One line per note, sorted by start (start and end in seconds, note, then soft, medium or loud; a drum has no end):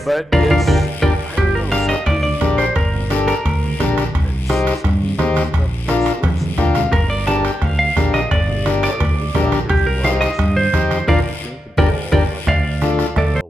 0.32 0.46 A#1 medium
0.32 0.44 D4 medium
0.32 0.44 F4 medium
0.32 0.44 A#4 medium
0.32 0.44 D5 medium
0.32 0.44 F5 medium
0.32 bombo low medium
0.32 high conga loud
0.32 high timbale medium
0.32 long guiro loud
0.50 0.63 A#1 medium
0.50 0.61 D4 loud
0.50 0.61 F4 medium
0.50 0.61 A#4 medium
0.50 0.62 A#4 medium
0.50 0.62 D5 medium
0.50 0.62 F5 loud
0.50 bombo low medium
0.50 high conga loud
0.50 high timbale medium
0.50 long guiro loud
0.67 0.81 G1 medium
0.67 0.79 D4 medium
0.67 0.79 G4 medium
0.67 0.79 A#4 loud
0.67 0.79 A#4 medium
0.67 0.79 D5 medium
0.67 0.79 G5 medium
0.67 bombo low loud
0.67 high conga loud
0.67 high timbale medium
0.67 long guiro loud
1.02 1.15 G1 medium
1.02 1.13 D4 medium
1.02 1.13 G4 medium
1.02 1.13 A#4 medium
1.02 1.14 A#4 medium
1.02 1.13 D5 medium
1.02 1.14 G5 medium
1.02 bombo low medium
1.02 high conga medium
1.02 high timbale medium
1.02 long guiro medium
1.37 1.93 G1 loud
1.37 1.54 G4 medium
1.37 bombo low medium
1.37 bombo rim medium
1.37 high conga soft
1.37 high timbale medium
1.37 long guiro medium
1.54 1.60 A#4 medium
1.54 high conga soft
1.72 1.96 D4 medium
1.72 1.96 G4 medium
1.72 1.96 A#4 medium
1.72 1.88 F5 loud
1.72 bombo rim medium
1.72 high conga medium
1.72 high timbale medium
1.72 short guiro medium
1.89 2.05 D#5 medium
1.89 bombo rim medium
1.89 high timbale medium
1.89 short guiro medium
2.06 2.34 D2 loud
2.06 2.22 D5 medium
2.06 bombo low medium
2.06 bombo rim medium
2.06 high timbale medium
2.06 long guiro medium
2.23 2.56 D5 loud
2.23 high conga medium
2.41 2.69 A#1 medium
2.41 2.65 D4 medium
2.41 2.66 G4 medium
2.41 2.66 A#4 medium
2.41 bombo low medium
2.41 bombo rim medium
2.41 high conga medium
2.41 high timbale medium
2.41 low timbale medium
2.41 short guiro medium
2.58 2.74 C5 medium
2.58 bombo rim medium
2.58 high timbale medium
2.58 short guiro medium
2.76 3.31 G1 loud
2.76 3.24 A#4 medium
2.76 bombo low medium
2.76 bombo rim medium
2.76 high conga soft
2.76 high timbale medium
2.76 long guiro medium
2.94 high conga soft
2.94 low conga medium
3.10 3.35 D4 medium
3.10 3.35 G4 medium
3.10 3.35 A4 medium
3.10 bombo rim medium
3.10 high conga medium
3.10 high timbale medium
3.10 short guiro medium
3.28 3.93 A#4 medium
3.28 bombo rim medium
3.28 high timbale medium
3.28 short guiro medium
3.45 3.73 D2 loud
3.45 bombo low medium
3.45 bombo rim medium
3.45 high timbale medium
3.45 long guiro medium
3.63 high conga medium
3.79 4.08 A#1 medium
3.79 4.04 D4 medium
3.79 4.04 G4 medium
3.79 4.05 A#4 medium
3.79 bombo rim medium
3.79 high conga medium
3.79 low conga medium
3.79 high timbale medium
3.79 low timbale medium
3.79 short guiro medium
3.97 bombo rim medium
3.97 high conga medium
3.97 high timbale medium
3.97 short guiro medium
4.15 4.70 C2 loud
4.15 bombo low medium
4.15 bombo rim medium
4.15 high conga soft
4.15 high timbale medium
4.15 long guiro medium
4.32 high conga soft
4.49 4.74 D#4 medium
4.49 4.74 G4 medium
4.49 4.74 C5 medium
4.49 bombo rim medium
4.49 high conga medium
4.49 high timbale medium
4.49 short guiro medium
4.67 bombo rim medium
4.67 high timbale medium
4.67 short guiro medium
4.84 5.12 G2 loud
4.84 bombo low medium
4.84 bombo rim medium
4.84 high timbale medium
4.84 long guiro medium
5.02 high conga medium
5.18 5.47 D#2 medium
5.18 5.43 D#4 medium
5.18 5.43 G4 medium
5.18 5.43 C5 medium
5.18 bombo rim medium
5.18 high conga medium
5.18 high timbale medium
5.18 low timbale medium
5.18 short guiro medium
5.36 bombo rim medium
5.36 high conga medium
5.36 high timbale medium
5.36 short guiro medium
5.54 6.09 A#1 loud
5.54 bombo low medium
5.54 bombo rim medium
5.54 high conga soft
5.54 high timbale medium
5.54 long guiro medium
5.71 high conga soft
5.88 6.13 D4 medium
5.88 6.13 F4 medium
5.88 6.13 A#4 medium
5.88 bombo rim medium
5.88 high conga medium
5.88 high timbale medium
5.88 short guiro medium
6.06 bombo rim medium
6.06 high timbale medium
6.06 short guiro medium
6.23 6.51 F2 loud
6.23 bombo low medium
6.23 bombo rim medium
6.23 high conga loud
6.23 high timbale medium
6.23 long guiro medium
6.41 high conga loud
6.58 6.86 D2 medium
6.58 6.82 D4 medium
6.58 6.82 F4 medium
6.58 6.83 A#4 medium
6.58 6.74 G5 medium
6.58 bombo low medium
6.58 bombo rim medium
6.58 low conga medium
6.58 high timbale medium
6.58 short guiro medium
6.75 6.91 F5 medium
6.75 bombo rim medium
6.75 low conga medium
6.75 high timbale medium
6.75 short guiro medium
6.92 7.48 G1 loud
6.92 7.09 A#4 loud
6.92 bombo low medium
6.92 bombo rim medium
6.92 high conga soft
6.92 high timbale medium
6.92 long guiro medium
7.10 7.27 D5 medium
7.10 high conga soft
7.27 7.52 D4 medium
7.27 7.52 G4 medium
7.27 7.52 A#4 medium
7.27 7.45 A5 loud
7.27 bombo rim medium
7.27 high conga medium
7.27 high timbale medium
7.27 short guiro medium
7.45 7.62 G5 loud
7.45 bombo rim medium
7.45 high timbale medium
7.45 short guiro medium
7.62 7.90 D2 loud
7.62 7.78 F5 medium
7.62 bombo low medium
7.62 bombo rim medium
7.62 high timbale medium
7.62 long guiro medium
7.79 8.11 F5 loud
7.96 8.24 A#1 medium
7.96 8.21 D4 medium
7.96 8.21 G4 medium
7.96 8.21 A#4 medium
7.96 bombo low medium
7.96 bombo rim medium
7.96 high conga medium
7.96 high timbale medium
7.96 low timbale medium
7.96 short guiro medium
8.14 8.30 D#5 medium
8.14 bombo rim medium
8.14 high conga medium
8.14 high timbale medium
8.14 short guiro medium
8.31 8.87 G1 loud
8.31 8.80 D5 medium
8.31 bombo low medium
8.31 bombo rim medium
8.31 high conga soft
8.31 high timbale medium
8.31 long guiro medium
8.49 high conga soft
8.49 low conga medium
8.66 8.90 D4 medium
8.66 8.90 G4 medium
8.66 8.90 A#4 medium
8.66 bombo rim medium
8.66 high conga loud
8.66 high timbale medium
8.66 short guiro medium
8.83 9.49 D5 loud
8.83 bombo rim medium
8.83 high timbale medium
8.83 short guiro medium
9.00 9.28 D2 loud
9.00 bombo low medium
9.00 bombo rim medium
9.00 high timbale medium
9.00 long guiro medium
9.34 9.63 A#1 medium
9.34 9.59 D4 medium
9.34 9.60 G4 medium
9.34 9.60 A#4 medium
9.34 bombo low medium
9.34 bombo rim medium
9.34 high conga medium
9.34 low conga medium
9.34 high timbale medium
9.34 low timbale medium
9.34 short guiro medium
9.52 bombo rim medium
9.52 high conga medium
9.52 high timbale medium
9.52 short guiro medium
9.69 10.25 C2 loud
9.69 9.86 G4 medium
9.69 bombo low medium
9.69 bombo rim medium
9.69 high conga soft
9.69 high timbale medium
9.69 long guiro medium
9.86 10.03 A#4 medium
9.86 high conga soft
10.04 10.29 D#4 medium
10.04 10.29 G4 medium
10.04 10.29 C5 medium
10.04 10.10 F5 medium
10.04 bombo rim medium
10.04 high conga loud
10.04 high timbale medium
10.04 short guiro medium
10.21 10.57 D#5 medium
10.21 bombo rim medium
10.21 high timbale medium
10.21 short guiro medium
10.39 10.67 G2 loud
10.39 bombo low medium
10.39 bombo rim medium
10.39 high timbale medium
10.39 long guiro medium
10.56 11.05 C5 medium
10.56 high conga medium
10.73 11.01 F2 medium
10.73 10.98 D#4 medium
10.73 10.98 G4 medium
10.73 10.99 C5 medium
10.73 bombo low medium
10.73 bombo rim medium
10.73 high conga medium
10.73 high timbale medium
10.73 short guiro medium
10.91 bombo rim medium
10.91 high conga medium
10.91 high timbale medium
10.91 short guiro medium
11.08 11.21 A#1 loud
11.08 11.20 D4 medium
11.08 11.20 F4 medium
11.08 11.20 A#4 medium
11.08 11.20 A#4 loud
11.08 11.20 D5 loud
11.08 11.19 F5 medium
11.08 bombo low loud
11.08 high conga loud
11.08 high timbale medium
11.08 long guiro loud
11.77 11.91 G1 loud
11.77 11.89 D4 medium
11.77 11.89 G4 medium
11.77 11.89 A#4 loud
11.77 11.89 A#4 medium
11.77 11.89 D5 medium
11.77 11.89 G5 medium
11.77 bombo low loud
11.77 high conga medium
11.77 high timbale loud
11.77 long guiro loud
12.12 12.25 G1 medium
12.12 12.24 D4 medium
12.12 12.24 G4 medium
12.12 12.24 A#4 medium
12.12 12.24 D5 medium
12.12 12.24 G5 medium
12.12 bombo low medium
12.12 high conga medium
12.12 high timbale loud
12.12 long guiro medium
12.47 13.03 D2 loud
12.47 13.13 D5 medium
12.47 13.13 F5 medium
12.47 bombo low medium
12.47 bombo rim medium
12.47 cowbell medium
12.47 high conga soft
12.47 long guiro medium
12.64 high conga soft
12.81 13.06 D4 medium
12.81 13.06 F4 medium
12.81 13.07 A4 medium
12.81 bombo rim medium
12.81 high conga medium
12.81 short guiro medium
12.99 bombo rim medium
12.99 short guiro medium
13.16 13.41 D2 loud
13.16 13.33 A4 medium
13.16 13.33 D5 medium
13.16 bombo low medium
13.16 bombo rim medium
13.16 cowbell medium
13.16 long guiro medium
13.34 13.41 A4 medium
13.34 13.41 C5 medium
13.34 high conga medium